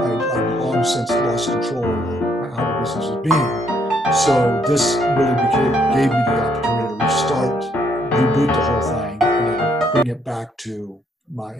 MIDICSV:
0, 0, Header, 1, 2, 480
1, 0, Start_track
1, 0, Tempo, 738916
1, 705, Time_signature, 2, 2, 24, 8
1, 6512, End_track
2, 0, Start_track
2, 0, Title_t, "Upright piano"
2, 0, Program_c, 0, 0
2, 0, Note_on_c, 0, 53, 42
2, 0, Note_on_c, 0, 60, 40
2, 0, Note_on_c, 0, 63, 43
2, 0, Note_on_c, 0, 74, 77
2, 112, Note_off_c, 0, 74, 0
2, 114, Note_off_c, 0, 53, 0
2, 115, Note_off_c, 0, 60, 0
2, 116, Note_off_c, 0, 63, 0
2, 129, Note_on_c, 0, 72, 76
2, 228, Note_on_c, 0, 33, 64
2, 229, Note_on_c, 0, 45, 59
2, 398, Note_off_c, 0, 72, 0
2, 431, Note_off_c, 0, 33, 0
2, 431, Note_off_c, 0, 45, 0
2, 469, Note_on_c, 0, 77, 70
2, 471, Note_on_c, 0, 53, 38
2, 472, Note_on_c, 0, 60, 37
2, 476, Note_on_c, 0, 63, 45
2, 601, Note_off_c, 0, 53, 0
2, 602, Note_off_c, 0, 60, 0
2, 605, Note_off_c, 0, 63, 0
2, 659, Note_off_c, 0, 77, 0
2, 708, Note_on_c, 0, 74, 66
2, 709, Note_on_c, 0, 34, 59
2, 709, Note_on_c, 0, 46, 69
2, 911, Note_off_c, 0, 46, 0
2, 912, Note_off_c, 0, 34, 0
2, 949, Note_on_c, 0, 53, 40
2, 955, Note_on_c, 0, 58, 44
2, 956, Note_on_c, 0, 62, 51
2, 1080, Note_off_c, 0, 53, 0
2, 1084, Note_off_c, 0, 58, 0
2, 1085, Note_off_c, 0, 62, 0
2, 1186, Note_on_c, 0, 41, 63
2, 1189, Note_on_c, 0, 29, 54
2, 1284, Note_off_c, 0, 74, 0
2, 1390, Note_off_c, 0, 41, 0
2, 1392, Note_off_c, 0, 29, 0
2, 1430, Note_on_c, 0, 53, 40
2, 1433, Note_on_c, 0, 58, 42
2, 1437, Note_on_c, 0, 62, 42
2, 1561, Note_off_c, 0, 53, 0
2, 1563, Note_off_c, 0, 58, 0
2, 1566, Note_off_c, 0, 62, 0
2, 1674, Note_on_c, 0, 27, 60
2, 1674, Note_on_c, 0, 39, 66
2, 1875, Note_off_c, 0, 27, 0
2, 1875, Note_off_c, 0, 39, 0
2, 1915, Note_on_c, 0, 55, 44
2, 1917, Note_on_c, 0, 58, 40
2, 1921, Note_on_c, 0, 63, 44
2, 2045, Note_off_c, 0, 55, 0
2, 2046, Note_off_c, 0, 58, 0
2, 2049, Note_off_c, 0, 63, 0
2, 2149, Note_on_c, 0, 84, 80
2, 2152, Note_on_c, 0, 34, 62
2, 2154, Note_on_c, 0, 46, 52
2, 2354, Note_off_c, 0, 34, 0
2, 2355, Note_off_c, 0, 46, 0
2, 2376, Note_off_c, 0, 84, 0
2, 2390, Note_on_c, 0, 82, 68
2, 2392, Note_on_c, 0, 55, 46
2, 2397, Note_on_c, 0, 58, 43
2, 2398, Note_on_c, 0, 63, 45
2, 2522, Note_off_c, 0, 55, 0
2, 2526, Note_off_c, 0, 58, 0
2, 2527, Note_off_c, 0, 63, 0
2, 2532, Note_off_c, 0, 82, 0
2, 2536, Note_on_c, 0, 81, 82
2, 2629, Note_off_c, 0, 81, 0
2, 2630, Note_on_c, 0, 79, 86
2, 2635, Note_on_c, 0, 27, 61
2, 2635, Note_on_c, 0, 39, 69
2, 2768, Note_on_c, 0, 77, 85
2, 2771, Note_off_c, 0, 79, 0
2, 2835, Note_off_c, 0, 27, 0
2, 2835, Note_off_c, 0, 39, 0
2, 2872, Note_on_c, 0, 55, 42
2, 2874, Note_on_c, 0, 58, 39
2, 2876, Note_on_c, 0, 63, 44
2, 2961, Note_off_c, 0, 77, 0
2, 3002, Note_off_c, 0, 55, 0
2, 3004, Note_off_c, 0, 58, 0
2, 3005, Note_off_c, 0, 63, 0
2, 3011, Note_on_c, 0, 75, 76
2, 3112, Note_on_c, 0, 34, 66
2, 3115, Note_on_c, 0, 46, 62
2, 3238, Note_off_c, 0, 75, 0
2, 3250, Note_on_c, 0, 77, 75
2, 3314, Note_off_c, 0, 34, 0
2, 3315, Note_off_c, 0, 46, 0
2, 3352, Note_on_c, 0, 25, 67
2, 3352, Note_on_c, 0, 37, 63
2, 3478, Note_off_c, 0, 77, 0
2, 3494, Note_on_c, 0, 79, 77
2, 3541, Note_off_c, 0, 25, 0
2, 3542, Note_off_c, 0, 37, 0
2, 3588, Note_off_c, 0, 79, 0
2, 3593, Note_on_c, 0, 80, 85
2, 3594, Note_on_c, 0, 38, 67
2, 3596, Note_on_c, 0, 26, 60
2, 3728, Note_on_c, 0, 79, 84
2, 3733, Note_off_c, 0, 80, 0
2, 3795, Note_off_c, 0, 26, 0
2, 3795, Note_off_c, 0, 38, 0
2, 3826, Note_on_c, 0, 56, 43
2, 3828, Note_on_c, 0, 58, 46
2, 3833, Note_on_c, 0, 65, 53
2, 3921, Note_off_c, 0, 79, 0
2, 3958, Note_off_c, 0, 56, 0
2, 3959, Note_off_c, 0, 58, 0
2, 3963, Note_off_c, 0, 65, 0
2, 3969, Note_on_c, 0, 77, 84
2, 4072, Note_on_c, 0, 26, 60
2, 4072, Note_on_c, 0, 38, 68
2, 4238, Note_off_c, 0, 77, 0
2, 4273, Note_off_c, 0, 26, 0
2, 4273, Note_off_c, 0, 38, 0
2, 4310, Note_on_c, 0, 82, 88
2, 4312, Note_on_c, 0, 56, 39
2, 4316, Note_on_c, 0, 58, 40
2, 4317, Note_on_c, 0, 65, 50
2, 4442, Note_off_c, 0, 56, 0
2, 4445, Note_off_c, 0, 58, 0
2, 4446, Note_off_c, 0, 65, 0
2, 4536, Note_off_c, 0, 82, 0
2, 4546, Note_on_c, 0, 79, 72
2, 4550, Note_on_c, 0, 27, 71
2, 4551, Note_on_c, 0, 39, 80
2, 4752, Note_off_c, 0, 27, 0
2, 4752, Note_off_c, 0, 39, 0
2, 4789, Note_on_c, 0, 55, 45
2, 4793, Note_on_c, 0, 58, 48
2, 4796, Note_on_c, 0, 63, 47
2, 4920, Note_off_c, 0, 55, 0
2, 4922, Note_off_c, 0, 58, 0
2, 4925, Note_off_c, 0, 63, 0
2, 5027, Note_on_c, 0, 34, 61
2, 5029, Note_on_c, 0, 46, 67
2, 5121, Note_off_c, 0, 79, 0
2, 5230, Note_off_c, 0, 34, 0
2, 5231, Note_off_c, 0, 46, 0
2, 5271, Note_on_c, 0, 26, 75
2, 5271, Note_on_c, 0, 38, 78
2, 5460, Note_off_c, 0, 26, 0
2, 5460, Note_off_c, 0, 38, 0
2, 5511, Note_on_c, 0, 39, 83
2, 5513, Note_on_c, 0, 27, 67
2, 5712, Note_off_c, 0, 39, 0
2, 5713, Note_off_c, 0, 27, 0
2, 5746, Note_on_c, 0, 51, 46
2, 5750, Note_on_c, 0, 58, 48
2, 5753, Note_on_c, 0, 63, 53
2, 5877, Note_off_c, 0, 51, 0
2, 5880, Note_off_c, 0, 58, 0
2, 5882, Note_off_c, 0, 63, 0
2, 5982, Note_on_c, 0, 78, 98
2, 5984, Note_on_c, 0, 34, 73
2, 5985, Note_on_c, 0, 46, 72
2, 6187, Note_off_c, 0, 34, 0
2, 6188, Note_off_c, 0, 46, 0
2, 6210, Note_off_c, 0, 78, 0
2, 6225, Note_on_c, 0, 77, 85
2, 6232, Note_on_c, 0, 51, 50
2, 6234, Note_on_c, 0, 58, 46
2, 6236, Note_on_c, 0, 63, 54
2, 6361, Note_off_c, 0, 51, 0
2, 6363, Note_off_c, 0, 58, 0
2, 6364, Note_off_c, 0, 63, 0
2, 6367, Note_off_c, 0, 77, 0
2, 6372, Note_on_c, 0, 75, 98
2, 6465, Note_off_c, 0, 75, 0
2, 6465, Note_on_c, 0, 74, 95
2, 6468, Note_on_c, 0, 46, 80
2, 6469, Note_on_c, 0, 34, 70
2, 6512, Note_off_c, 0, 34, 0
2, 6512, Note_off_c, 0, 46, 0
2, 6512, Note_off_c, 0, 74, 0
2, 6512, End_track
0, 0, End_of_file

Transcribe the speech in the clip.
I, would long since lost control of the how the business was being. So this really became gave me the opportunity to restart, reboot the whole thing, and then bring it back to my.